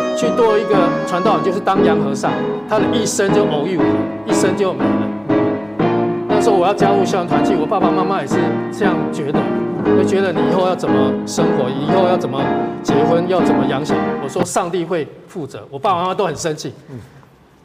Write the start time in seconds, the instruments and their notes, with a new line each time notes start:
Already playing: bandoneon D#5
0.22 upright piano F#1 F#2 D#3 F#3 B3 F#4, upright bass F#1, string section B3 D#4 F#4
0.36 bandoneon D#5
0.48 bandoneon C#5
0.73 upright piano D#2 D#3 A#3 C#4 G4, upright bass D#2, string section C#4 D#4 G4
1.24 upright piano A#1 A#2 D#3 A#3 C#4 G4, upright bass A#1, string section C#4 D#4 G4
1.75 upright piano G#1 G#2 D#3 G#3 B3 G#4, upright bass G#1, string section B3 D#4 G#4
2.26 upright piano D#1 D#2 D#3 G#3 B3 G#4, upright bass D#2, string section B3 D#4 G#4
2.77 upright piano G#1 G#2 D#3 G#3 B3 G#4, upright bass G#1, string section B3 D#4 G#4
3.28 upright piano D#1 D#2 D#3 G#3 B3 G#4, upright bass D#2, string section B3 D#4 G#4
3.78 upright piano G#1 G#2 D#3 G#3 C#4 E4, upright bass G#1, string section C#4 D#4 E4
4.29 upright piano G#1 G#2 D#3 G#3 C#4 E4, upright bass G#1, string section C#4 D#4 E4
4.79 upright bass G#1, upright piano G#1 G#2 D#3 G#3 C#4 E4, string section C#4 D#4 E4
5.29 upright piano G#1 G#2 D#3 G#3 C#4 E4, upright bass G#1, string section C#4 D#4 E4
5.79 upright bass A#1, upright piano A#1 A#2 D3 F3 A#3 F4, string section A#3 D4 F4
6.29 upright piano F1 F2 D3 F3 A#3 F4, upright bass F1, string section A#3 D4 F4
6.80 upright bass A#1, upright piano A#1 A#2 D3 F3 A#3 F4, string section A#3 D4 F4
7.30 upright bass F1, upright piano F1 F2 D3 F3 A#3 F4, string section A#3 D4 F4
7.80 upright bass D#2, upright piano D#2 D#3 G3 A#3 G4, string section A#3 D#4 G4
8.30 upright piano A#1 A#2 D#3 G3 A#3 G4, upright bass A#1, string section A#3 D#4 G4
8.82 upright bass D#2, upright piano D#2 D#3 G3 A#3 G4, string section A#3 D#4 G4
9.34 upright piano A#1 A#2 D#3 G3 A#3 G4, upright bass A#1, string section A#3 D#4 G4
9.66 upright piano F1, upright bass F1
9.73 upright piano F#1, upright bass F#1
9.79 upright piano G1, upright bass G1
9.85 upright piano G#1 G#2 D#3 G#3 B3 G#4, upright bass G#1, string section B3 D#4 G#4
10.35 upright piano D#1 D#2 D#3 G#3 B3 G#4, upright bass D#2, string section B3 D#4 G#4
10.86 upright piano G#1 G#2 D#3 G#3 B3 G#4, upright bass G#1, string section B3 D#4 G#4
11.37 upright piano D#1 D#2 D#3 G#3 B3 G#4, upright bass D#2, string section B3 D#4 G#4
11.69 upright piano G1, upright bass G1
11.75 upright piano G#1, upright bass G#1
11.82 upright bass A1, upright piano A1
11.88 upright bass A#1, upright piano A#1 A#2 D3 G#3 A#3 F4, string section A#3 D4 G#4
12.38 upright piano F1 F2 D3 G#3 A#3 F4, upright bass F1, string section A#3 D4 G#4
12.88 upright piano A#1 A#2 D3 G#3 A#3 F4, upright bass A#1, string section A#3 D4 G#4
13.38 upright piano F1 F2 D3 G#3 A#3 F4, upright bass F1, string section A#3 D4 G#4
13.89 upright bass D#2, upright piano D#2 D#3 G3 A#3 G4, string section A#3 D#4 G4
14.39 upright bass A#1, upright piano A#1 A#2 D#3 G3 A#3 G4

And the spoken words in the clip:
去做一个传道人就是当洋和尚，他的一生就偶遇一样，一生就没了。那时候我要加入校园团契，我爸爸妈妈也是这样觉得，就觉得你以后要怎么生活，以后要怎么结婚，要怎么养小孩。我说上帝会负责，我爸爸妈妈都很生气。